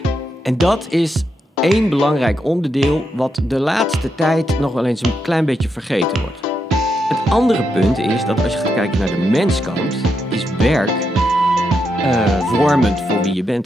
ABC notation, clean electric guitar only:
X:1
M:4/4
L:1/16
Q:1/4=108
K:C
V:1 name="Clean electric guitar"
z16 | z16 | z16 | [EGc]2 z [EGc] z2 [EGc] [EGc] z2 [EGc] z3 [EAc] z |
z [EAc] [EAc] z3 [EAc] z3 [EAc] z3 [EAc] [EAc] | [EAc]2 z [EAc] z2 [EAc] [EAc] z2 [EAc] z3 [FAc] z |]